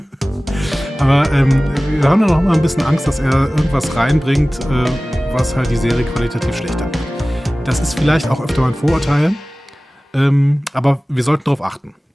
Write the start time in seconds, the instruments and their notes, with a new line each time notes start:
0.21 analog synth bass G1, analog synth pad D3 G3 A#3 G4, synth arpeggio sound G3, kick, closed hi-hat
0.47 analog synth bass G1, synth arpeggio sound A3, closed hi-hat
0.72 analog synth bass G1, synth arpeggio sound A#3, electric grand piano D5, snare, closed hi-hat
0.99 analog synth bass G1, synth arpeggio sound D4, kick, closed hi-hat
1.23 analog synth bass G1, synth arpeggio sound G3, electric grand piano A#4, kick, closed hi-hat
1.51 analog synth bass G1, synth arpeggio sound A3, closed hi-hat
1.75 analog synth bass G1, synth arpeggio sound A#3, electric grand piano A4, snare, closed hi-hat
2.01 analog synth bass G1, synth arpeggio sound D4, electric grand piano A4, closed hi-hat
2.28 analog synth bass F1, analog synth pad C3 F3 F4 A4, synth arpeggio sound F3, kick, closed hi-hat
2.53 analog synth bass F1, synth arpeggio sound A3, electric grand piano C5, closed hi-hat
2.78 analog synth bass F1, synth arpeggio sound C4, electric grand piano D5, snare, closed hi-hat
3.04 analog synth bass F1, synth arpeggio sound F4, electric grand piano C5, kick, closed hi-hat
3.32 analog synth bass F1, synth arpeggio sound F3, kick, closed hi-hat
3.58 analog synth bass F1, synth arpeggio sound A3, kick, snare, closed hi-hat
3.83 analog synth bass F1, synth arpeggio sound C4, snare, closed hi-hat
4.09 analog synth bass F1, synth arpeggio sound F4, closed hi-hat
4.35 analog synth bass D#1, analog synth pad D#3 A#3 A#4, synth arpeggio sound F3, kick, closed hi-hat
4.61 analog synth bass D#1, synth arpeggio sound A#3, closed hi-hat
4.85 analog synth bass D#1, synth arpeggio sound D#4, electric grand piano D#5, snare, closed hi-hat
5.13 analog synth bass D#1, synth arpeggio sound F4, kick, closed hi-hat
5.37 analog synth bass D#1, synth arpeggio sound F3, electric grand piano C5, kick, closed hi-hat
5.65 analog synth bass D#1, synth arpeggio sound A#3, closed hi-hat
5.89 analog synth bass D#1, synth arpeggio sound D#4, electric grand piano A#4, snare, closed hi-hat
6.16 analog synth bass D#1, synth arpeggio sound F4, closed hi-hat
6.41 analog synth bass A#1, analog synth pad C3 D4 F4, synth arpeggio sound F3, electric grand piano C5, kick, closed hi-hat
6.68 analog synth bass A#1, synth arpeggio sound A#3, closed hi-hat
6.94 analog synth bass A#1, synth arpeggio sound C4, snare, closed hi-hat
7.20 analog synth bass A#1, synth arpeggio sound D4, kick, closed hi-hat
7.45 analog synth bass A#1, synth arpeggio sound F3, kick, closed hi-hat
7.71 analog synth bass A#1, synth arpeggio sound A#3, kick, snare, closed hi-hat
7.97 analog synth bass A#1, synth arpeggio sound C4, snare, closed hi-hat
8.23 analog synth bass A#2, synth arpeggio sound D4, closed hi-hat
8.49 analog synth bass G1, analog synth pad A#2 G3 A3 D4 G4, synth arpeggio sound G3, electric grand piano A#4, kick, snare
8.88 analog synth bass G1, synth arpeggio sound G3, electric grand piano A#4, kick, crash